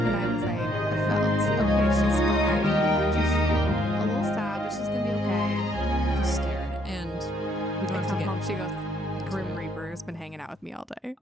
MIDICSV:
0, 0, Header, 1, 12, 480
1, 0, Start_track
1, 0, Key_signature, -4, "major"
1, 0, Tempo, 346620
1, 795, Time_signature, 6, 3, 24, 8
1, 14826, End_track
2, 0, Start_track
2, 0, Title_t, "Violin section"
2, 0, Program_c, 0, 48
2, 0, Note_on_c, 0, 82, 61
2, 529, Note_off_c, 0, 82, 0
2, 806, Note_on_c, 0, 75, 50
2, 1470, Note_off_c, 0, 75, 0
2, 1516, Note_on_c, 0, 84, 54
2, 1983, Note_off_c, 0, 84, 0
2, 1992, Note_on_c, 0, 82, 53
2, 2225, Note_off_c, 0, 82, 0
2, 2238, Note_on_c, 0, 80, 59
2, 2928, Note_off_c, 0, 80, 0
2, 2943, Note_on_c, 0, 87, 68
2, 3410, Note_off_c, 0, 87, 0
2, 3418, Note_on_c, 0, 80, 60
2, 3648, Note_off_c, 0, 80, 0
2, 3653, Note_on_c, 0, 79, 70
2, 4348, Note_off_c, 0, 79, 0
2, 4363, Note_on_c, 0, 87, 54
2, 4834, Note_off_c, 0, 87, 0
2, 4846, Note_on_c, 0, 82, 44
2, 4942, Note_off_c, 0, 82, 0
2, 5082, Note_on_c, 0, 80, 39
2, 5799, Note_off_c, 0, 80, 0
2, 6305, Note_on_c, 0, 77, 40
2, 6528, Note_off_c, 0, 77, 0
2, 6548, Note_on_c, 0, 75, 44
2, 7252, Note_off_c, 0, 75, 0
2, 7255, Note_on_c, 0, 84, 49
2, 7731, Note_on_c, 0, 82, 54
2, 7738, Note_off_c, 0, 84, 0
2, 7969, Note_on_c, 0, 80, 56
2, 7975, Note_off_c, 0, 82, 0
2, 8444, Note_off_c, 0, 80, 0
2, 8457, Note_on_c, 0, 79, 55
2, 8700, Note_off_c, 0, 79, 0
2, 8707, Note_on_c, 0, 77, 48
2, 9192, Note_off_c, 0, 77, 0
2, 9427, Note_on_c, 0, 80, 35
2, 13351, Note_off_c, 0, 80, 0
2, 14826, End_track
3, 0, Start_track
3, 0, Title_t, "Flute"
3, 0, Program_c, 1, 73
3, 0, Note_on_c, 1, 77, 44
3, 535, Note_off_c, 1, 77, 0
3, 799, Note_on_c, 1, 75, 45
3, 3296, Note_off_c, 1, 75, 0
3, 3648, Note_on_c, 1, 75, 50
3, 4310, Note_off_c, 1, 75, 0
3, 4365, Note_on_c, 1, 75, 41
3, 5084, Note_on_c, 1, 77, 33
3, 5105, Note_off_c, 1, 75, 0
3, 5766, Note_off_c, 1, 77, 0
3, 5823, Note_on_c, 1, 79, 35
3, 6065, Note_on_c, 1, 77, 27
3, 6086, Note_off_c, 1, 79, 0
3, 6301, Note_on_c, 1, 79, 31
3, 6322, Note_off_c, 1, 77, 0
3, 6543, Note_off_c, 1, 79, 0
3, 14826, End_track
4, 0, Start_track
4, 0, Title_t, "Oboe"
4, 0, Program_c, 2, 68
4, 0, Note_on_c, 2, 70, 48
4, 525, Note_off_c, 2, 70, 0
4, 789, Note_on_c, 2, 72, 44
4, 2235, Note_on_c, 2, 73, 44
4, 2256, Note_off_c, 2, 72, 0
4, 3640, Note_off_c, 2, 73, 0
4, 3648, Note_on_c, 2, 70, 52
4, 4310, Note_off_c, 2, 70, 0
4, 4357, Note_on_c, 2, 70, 42
4, 5095, Note_on_c, 2, 72, 34
4, 5116, Note_off_c, 2, 70, 0
4, 6309, Note_off_c, 2, 72, 0
4, 14826, End_track
5, 0, Start_track
5, 0, Title_t, "Viola section"
5, 0, Program_c, 3, 48
5, 65, Note_on_c, 3, 74, 36
5, 68, Note_on_c, 3, 65, 37
5, 162, Note_off_c, 3, 74, 0
5, 165, Note_off_c, 3, 65, 0
5, 315, Note_on_c, 3, 74, 34
5, 317, Note_on_c, 3, 65, 37
5, 411, Note_off_c, 3, 74, 0
5, 413, Note_off_c, 3, 65, 0
5, 560, Note_on_c, 3, 65, 36
5, 565, Note_on_c, 3, 74, 36
5, 656, Note_off_c, 3, 65, 0
5, 660, Note_off_c, 3, 74, 0
5, 797, Note_on_c, 3, 72, 39
5, 803, Note_on_c, 3, 63, 38
5, 1019, Note_off_c, 3, 72, 0
5, 1022, Note_off_c, 3, 63, 0
5, 1030, Note_on_c, 3, 68, 36
5, 1030, Note_on_c, 3, 75, 38
5, 1269, Note_on_c, 3, 63, 36
5, 1269, Note_on_c, 3, 72, 35
5, 1272, Note_off_c, 3, 68, 0
5, 1272, Note_off_c, 3, 75, 0
5, 1505, Note_on_c, 3, 75, 36
5, 1511, Note_on_c, 3, 68, 33
5, 1512, Note_off_c, 3, 63, 0
5, 1512, Note_off_c, 3, 72, 0
5, 1749, Note_off_c, 3, 75, 0
5, 1751, Note_on_c, 3, 63, 38
5, 1752, Note_off_c, 3, 68, 0
5, 1752, Note_on_c, 3, 72, 36
5, 1974, Note_off_c, 3, 63, 0
5, 1974, Note_off_c, 3, 72, 0
5, 1987, Note_on_c, 3, 68, 37
5, 1988, Note_on_c, 3, 75, 39
5, 2208, Note_off_c, 3, 75, 0
5, 2225, Note_on_c, 3, 75, 45
5, 2227, Note_off_c, 3, 68, 0
5, 2231, Note_on_c, 3, 63, 45
5, 2447, Note_off_c, 3, 75, 0
5, 2451, Note_off_c, 3, 63, 0
5, 2469, Note_on_c, 3, 65, 41
5, 2473, Note_on_c, 3, 73, 43
5, 2703, Note_on_c, 3, 63, 41
5, 2703, Note_on_c, 3, 75, 46
5, 2704, Note_off_c, 3, 65, 0
5, 2706, Note_off_c, 3, 73, 0
5, 2935, Note_on_c, 3, 73, 46
5, 2938, Note_off_c, 3, 63, 0
5, 2938, Note_off_c, 3, 75, 0
5, 2940, Note_on_c, 3, 65, 44
5, 3171, Note_off_c, 3, 73, 0
5, 3171, Note_on_c, 3, 63, 45
5, 3173, Note_off_c, 3, 65, 0
5, 3174, Note_on_c, 3, 75, 46
5, 3390, Note_off_c, 3, 63, 0
5, 3392, Note_off_c, 3, 75, 0
5, 3418, Note_on_c, 3, 65, 46
5, 3419, Note_on_c, 3, 73, 48
5, 3641, Note_on_c, 3, 75, 48
5, 3642, Note_on_c, 3, 67, 50
5, 3648, Note_off_c, 3, 65, 0
5, 3649, Note_off_c, 3, 73, 0
5, 3862, Note_off_c, 3, 75, 0
5, 3863, Note_off_c, 3, 67, 0
5, 3890, Note_on_c, 3, 79, 44
5, 3894, Note_on_c, 3, 63, 44
5, 4122, Note_on_c, 3, 67, 44
5, 4122, Note_on_c, 3, 75, 39
5, 4123, Note_off_c, 3, 79, 0
5, 4125, Note_off_c, 3, 63, 0
5, 4358, Note_on_c, 3, 79, 37
5, 4359, Note_off_c, 3, 75, 0
5, 4360, Note_off_c, 3, 67, 0
5, 4360, Note_on_c, 3, 63, 39
5, 4591, Note_on_c, 3, 75, 35
5, 4593, Note_on_c, 3, 67, 36
5, 4599, Note_off_c, 3, 79, 0
5, 4600, Note_off_c, 3, 63, 0
5, 4820, Note_off_c, 3, 75, 0
5, 4821, Note_off_c, 3, 67, 0
5, 4833, Note_on_c, 3, 63, 32
5, 4835, Note_on_c, 3, 79, 32
5, 5071, Note_off_c, 3, 63, 0
5, 5082, Note_off_c, 3, 79, 0
5, 5088, Note_on_c, 3, 63, 29
5, 5091, Note_on_c, 3, 72, 30
5, 5313, Note_off_c, 3, 63, 0
5, 5315, Note_off_c, 3, 72, 0
5, 5330, Note_on_c, 3, 65, 27
5, 5330, Note_on_c, 3, 75, 28
5, 5572, Note_off_c, 3, 65, 0
5, 5573, Note_off_c, 3, 75, 0
5, 5585, Note_on_c, 3, 63, 24
5, 5589, Note_on_c, 3, 72, 25
5, 5821, Note_on_c, 3, 75, 24
5, 5822, Note_off_c, 3, 63, 0
5, 5824, Note_off_c, 3, 72, 0
5, 5824, Note_on_c, 3, 65, 24
5, 6063, Note_off_c, 3, 75, 0
5, 6064, Note_off_c, 3, 65, 0
5, 6081, Note_on_c, 3, 72, 23
5, 6082, Note_on_c, 3, 63, 25
5, 6298, Note_off_c, 3, 63, 0
5, 6298, Note_off_c, 3, 72, 0
5, 6320, Note_on_c, 3, 75, 26
5, 6327, Note_on_c, 3, 65, 25
5, 6552, Note_off_c, 3, 75, 0
5, 6556, Note_off_c, 3, 65, 0
5, 6556, Note_on_c, 3, 56, 37
5, 6560, Note_on_c, 3, 60, 36
5, 7931, Note_off_c, 3, 56, 0
5, 7933, Note_off_c, 3, 60, 0
5, 7990, Note_on_c, 3, 53, 41
5, 7992, Note_on_c, 3, 61, 39
5, 9194, Note_off_c, 3, 53, 0
5, 9195, Note_off_c, 3, 61, 0
5, 9438, Note_on_c, 3, 51, 31
5, 9444, Note_on_c, 3, 63, 30
5, 13356, Note_off_c, 3, 51, 0
5, 13359, Note_off_c, 3, 63, 0
5, 14826, End_track
6, 0, Start_track
6, 0, Title_t, "Violin section"
6, 0, Program_c, 4, 48
6, 0, Note_on_c, 4, 62, 49
6, 438, Note_off_c, 4, 62, 0
6, 1521, Note_on_c, 4, 63, 42
6, 2182, Note_off_c, 4, 63, 0
6, 2228, Note_on_c, 4, 65, 53
6, 3614, Note_off_c, 4, 65, 0
6, 3633, Note_on_c, 4, 67, 64
6, 3870, Note_off_c, 4, 67, 0
6, 3876, Note_on_c, 4, 63, 49
6, 4098, Note_on_c, 4, 65, 50
6, 4111, Note_off_c, 4, 63, 0
6, 4335, Note_on_c, 4, 67, 55
6, 4347, Note_off_c, 4, 65, 0
6, 5059, Note_off_c, 4, 67, 0
6, 5084, Note_on_c, 4, 65, 38
6, 6182, Note_off_c, 4, 65, 0
6, 6537, Note_on_c, 4, 68, 33
6, 6543, Note_on_c, 4, 75, 33
6, 9130, Note_off_c, 4, 68, 0
6, 9133, Note_off_c, 4, 75, 0
6, 9437, Note_on_c, 4, 72, 28
6, 9440, Note_on_c, 4, 68, 27
6, 13356, Note_off_c, 4, 72, 0
6, 13357, Note_off_c, 4, 68, 0
6, 14826, End_track
7, 0, Start_track
7, 0, Title_t, "Harp"
7, 0, Program_c, 5, 46
7, 0, Note_on_c, 5, 46, 39
7, 0, Note_on_c, 5, 62, 36
7, 0, Note_on_c, 5, 65, 33
7, 0, Note_on_c, 5, 70, 31
7, 551, Note_on_c, 5, 44, 35
7, 611, Note_on_c, 5, 63, 30
7, 677, Note_on_c, 5, 68, 29
7, 693, Note_off_c, 5, 46, 0
7, 726, Note_off_c, 5, 62, 0
7, 732, Note_on_c, 5, 72, 28
7, 755, Note_off_c, 5, 65, 0
7, 786, Note_off_c, 5, 70, 0
7, 1984, Note_on_c, 5, 49, 41
7, 2029, Note_off_c, 5, 63, 0
7, 2046, Note_on_c, 5, 63, 36
7, 2105, Note_on_c, 5, 65, 37
7, 2126, Note_off_c, 5, 44, 0
7, 2171, Note_on_c, 5, 75, 36
7, 2217, Note_off_c, 5, 72, 0
7, 3391, Note_on_c, 5, 51, 45
7, 3434, Note_off_c, 5, 63, 0
7, 3451, Note_on_c, 5, 63, 36
7, 3515, Note_on_c, 5, 70, 38
7, 3539, Note_off_c, 5, 49, 0
7, 3561, Note_off_c, 5, 75, 0
7, 3578, Note_on_c, 5, 75, 38
7, 3600, Note_off_c, 5, 65, 0
7, 3603, Note_off_c, 5, 68, 0
7, 4845, Note_on_c, 5, 44, 29
7, 4892, Note_off_c, 5, 63, 0
7, 4908, Note_on_c, 5, 63, 23
7, 4971, Note_on_c, 5, 72, 25
7, 4978, Note_off_c, 5, 51, 0
7, 5039, Note_on_c, 5, 77, 24
7, 5041, Note_off_c, 5, 70, 0
7, 6443, Note_off_c, 5, 44, 0
7, 6540, Note_off_c, 5, 77, 0
7, 7942, Note_off_c, 5, 72, 0
7, 7967, Note_off_c, 5, 75, 0
7, 9362, Note_off_c, 5, 63, 0
7, 14826, End_track
8, 0, Start_track
8, 0, Title_t, "Clarinet"
8, 0, Program_c, 6, 71
8, 0, Note_on_c, 6, 62, 42
8, 528, Note_off_c, 6, 62, 0
8, 789, Note_on_c, 6, 63, 37
8, 2230, Note_on_c, 6, 65, 46
8, 2251, Note_off_c, 6, 63, 0
8, 3643, Note_off_c, 6, 65, 0
8, 3650, Note_on_c, 6, 63, 50
8, 4311, Note_off_c, 6, 63, 0
8, 4364, Note_on_c, 6, 63, 41
8, 5074, Note_off_c, 6, 63, 0
8, 5087, Note_on_c, 6, 63, 31
8, 6281, Note_off_c, 6, 63, 0
8, 14826, End_track
9, 0, Start_track
9, 0, Title_t, "Cello section"
9, 0, Program_c, 7, 48
9, 0, Note_on_c, 7, 58, 59
9, 527, Note_off_c, 7, 58, 0
9, 795, Note_on_c, 7, 51, 55
9, 1465, Note_off_c, 7, 51, 0
9, 1514, Note_on_c, 7, 60, 58
9, 1991, Note_off_c, 7, 60, 0
9, 1996, Note_on_c, 7, 58, 63
9, 2227, Note_off_c, 7, 58, 0
9, 2232, Note_on_c, 7, 56, 70
9, 2939, Note_off_c, 7, 56, 0
9, 2944, Note_on_c, 7, 63, 78
9, 3401, Note_off_c, 7, 63, 0
9, 3416, Note_on_c, 7, 56, 71
9, 3647, Note_off_c, 7, 56, 0
9, 3650, Note_on_c, 7, 55, 75
9, 4361, Note_off_c, 7, 55, 0
9, 4368, Note_on_c, 7, 63, 73
9, 4837, Note_off_c, 7, 63, 0
9, 4849, Note_on_c, 7, 58, 57
9, 5089, Note_off_c, 7, 58, 0
9, 5089, Note_on_c, 7, 56, 43
9, 5817, Note_off_c, 7, 56, 0
9, 6550, Note_on_c, 7, 44, 41
9, 7927, Note_off_c, 7, 44, 0
9, 7989, Note_on_c, 7, 49, 45
9, 9193, Note_off_c, 7, 49, 0
9, 9441, Note_on_c, 7, 44, 31
9, 13358, Note_off_c, 7, 44, 0
9, 14826, End_track
10, 0, Start_track
10, 0, Title_t, "French horn section"
10, 0, Program_c, 8, 60
10, 0, Note_on_c, 8, 53, 58
10, 531, Note_off_c, 8, 53, 0
10, 784, Note_on_c, 8, 48, 53
10, 1459, Note_off_c, 8, 48, 0
10, 1530, Note_on_c, 8, 56, 50
10, 1990, Note_off_c, 8, 56, 0
10, 1996, Note_on_c, 8, 55, 53
10, 2102, Note_off_c, 8, 55, 0
10, 2228, Note_on_c, 8, 53, 63
10, 2923, Note_off_c, 8, 53, 0
10, 2947, Note_on_c, 8, 56, 71
10, 3402, Note_off_c, 8, 56, 0
10, 3422, Note_on_c, 8, 53, 60
10, 3646, Note_off_c, 8, 53, 0
10, 3651, Note_on_c, 8, 51, 66
10, 4347, Note_off_c, 8, 51, 0
10, 4350, Note_on_c, 8, 58, 59
10, 4837, Note_off_c, 8, 58, 0
10, 4846, Note_on_c, 8, 55, 45
10, 4954, Note_off_c, 8, 55, 0
10, 5082, Note_on_c, 8, 53, 40
10, 5799, Note_off_c, 8, 53, 0
10, 14826, End_track
11, 0, Start_track
11, 0, Title_t, "Timpani"
11, 0, Program_c, 10, 47
11, 3649, Note_on_c, 10, 51, 50
11, 4311, Note_off_c, 10, 51, 0
11, 5084, Note_on_c, 10, 44, 43
11, 5764, Note_off_c, 10, 44, 0
11, 14826, End_track
12, 0, Start_track
12, 0, Title_t, "Double bass section"
12, 0, Program_c, 11, 48
12, 84, Note_on_c, 11, 34, 41
12, 178, Note_off_c, 11, 34, 0
12, 312, Note_on_c, 11, 34, 41
12, 409, Note_off_c, 11, 34, 0
12, 557, Note_on_c, 11, 34, 40
12, 653, Note_off_c, 11, 34, 0
12, 800, Note_on_c, 11, 32, 47
12, 2176, Note_off_c, 11, 32, 0
12, 2237, Note_on_c, 11, 37, 49
12, 3619, Note_off_c, 11, 37, 0
12, 3653, Note_on_c, 11, 39, 58
12, 5061, Note_off_c, 11, 39, 0
12, 5088, Note_on_c, 11, 32, 41
12, 6306, Note_off_c, 11, 32, 0
12, 6552, Note_on_c, 11, 32, 38
12, 7928, Note_off_c, 11, 32, 0
12, 7990, Note_on_c, 11, 37, 44
12, 9194, Note_off_c, 11, 37, 0
12, 9438, Note_on_c, 11, 32, 32
12, 13356, Note_off_c, 11, 32, 0
12, 14826, End_track
0, 0, End_of_file